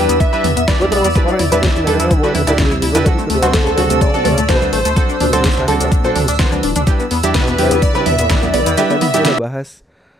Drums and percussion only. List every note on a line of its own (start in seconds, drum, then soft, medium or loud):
0.09 closed hi-hat medium
0.09 cabasa medium
0.20 kick loud
0.20 closed hi-hat medium
0.20 cabasa medium
0.33 high conga medium
0.33 cabasa soft
0.44 mid tom loud
0.44 open hi-hat loud
0.57 closed hi-hat medium
0.57 cabasa medium
0.68 kick loud
0.68 snare loud
0.68 closed hi-hat medium
0.68 cabasa medium
0.81 high conga loud
0.81 cabasa soft
0.92 open hi-hat loud
1.04 closed hi-hat medium
1.04 cabasa medium
1.15 kick loud
1.15 closed hi-hat medium
1.15 high conga medium
1.15 cabasa medium
1.28 cabasa soft
1.39 mid tom medium
1.39 open hi-hat loud
1.52 closed hi-hat medium
1.52 high conga medium
1.52 cabasa medium
1.63 kick loud
1.63 snare loud
1.63 closed hi-hat medium
1.63 cabasa medium
1.76 cabasa soft
1.87 open hi-hat medium
1.87 high conga medium
2.00 closed hi-hat medium
2.00 cabasa medium
2.11 kick loud
2.11 closed hi-hat medium
2.11 cabasa medium
2.23 high conga medium
2.23 cabasa soft
2.35 mid tom loud
2.35 open hi-hat loud
2.47 closed hi-hat medium
2.47 cabasa medium
2.58 kick loud
2.58 snare loud
2.58 closed hi-hat soft
2.58 cabasa medium
2.71 high conga medium
2.71 cabasa soft
2.82 open hi-hat loud
2.95 closed hi-hat medium
2.95 mid tom medium
2.95 cabasa medium
3.06 kick loud
3.06 closed hi-hat medium
3.06 high conga medium
3.06 cabasa medium
3.19 cabasa soft
3.30 open hi-hat loud
3.43 closed hi-hat medium
3.43 high conga medium
3.43 cabasa medium
3.53 kick loud
3.53 snare loud
3.53 closed hi-hat medium
3.53 cabasa medium
3.66 cabasa soft
3.78 open hi-hat medium
3.78 high conga medium
3.90 closed hi-hat medium
3.90 cabasa medium
4.01 kick loud
4.01 closed hi-hat medium
4.01 cabasa medium
4.14 high conga medium
4.14 cabasa soft
4.25 mid tom loud
4.25 open hi-hat loud
4.38 closed hi-hat medium
4.38 cabasa medium
4.49 kick loud
4.49 snare loud
4.49 closed hi-hat medium
4.49 cabasa medium
4.62 high conga medium
4.62 cabasa soft
4.73 open hi-hat medium
4.85 closed hi-hat medium
4.85 cabasa medium
4.96 kick loud
4.96 closed hi-hat medium
4.96 high conga medium
4.96 cabasa medium
5.09 cabasa soft
5.20 mid tom medium
5.20 open hi-hat loud
5.33 closed hi-hat medium
5.33 high conga medium
5.33 cabasa medium
5.44 kick loud
5.44 snare loud
5.44 closed hi-hat medium
5.44 cabasa medium
5.57 cabasa soft
5.68 open hi-hat medium
5.68 high conga medium
5.81 closed hi-hat medium
5.81 cabasa medium
5.92 kick loud
5.92 closed hi-hat medium
5.92 cabasa medium
6.04 high conga medium
6.04 cabasa soft
6.16 mid tom medium
6.16 open hi-hat loud
6.28 closed hi-hat medium
6.28 cabasa medium
6.39 kick loud
6.39 snare loud
6.39 closed hi-hat medium
6.39 cabasa medium
6.52 high conga medium
6.52 cabasa soft
6.63 open hi-hat medium
6.76 closed hi-hat medium
6.76 mid tom medium
6.76 cabasa medium
6.87 kick loud
6.87 closed hi-hat medium
6.87 high conga medium
6.87 cabasa medium
7.00 cabasa soft
7.11 open hi-hat loud
7.23 closed hi-hat medium
7.23 high conga medium
7.23 cabasa medium
7.34 kick loud
7.34 snare loud
7.34 closed hi-hat medium
7.34 cabasa medium
7.47 cabasa soft
7.58 open hi-hat medium
7.58 high conga medium
7.71 closed hi-hat medium
7.71 cabasa medium
7.82 kick loud
7.82 closed hi-hat medium
7.82 cabasa medium
7.95 high conga medium
7.95 cabasa soft
8.06 mid tom medium
8.06 open hi-hat loud
8.19 closed hi-hat medium
8.19 cabasa medium
8.30 kick loud
8.30 snare loud
8.30 closed hi-hat medium
8.30 cabasa medium
8.42 high conga medium
8.42 cabasa soft
8.54 open hi-hat medium
8.66 closed hi-hat medium
8.66 cabasa medium
8.77 closed hi-hat medium
8.77 high conga loud
8.77 cabasa medium
8.90 cabasa soft
9.01 mid tom medium
9.01 open hi-hat loud
9.14 closed hi-hat medium
9.14 high conga medium
9.14 cabasa medium
9.25 snare loud
9.25 closed hi-hat medium
9.25 cabasa medium